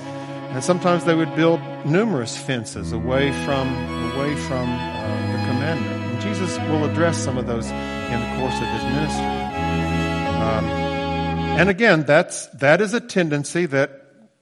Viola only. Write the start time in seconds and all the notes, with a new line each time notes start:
0.04 C#4
3.13 B3
3.88 B3
4.64 B3
5.01 B3
5.38 B3
6.16 B3
6.92 B3
7.68 C#4
8.42 C#4
9.15 C#4
9.52 C#4
9.89 C#4
10.64 C#4
11.37 C#4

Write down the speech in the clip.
And sometimes they would build numerous fences away from, away from uh, the commandment. And Jesus will address some of those in the course of his ministry. Um, and again, that's, that is a tendency that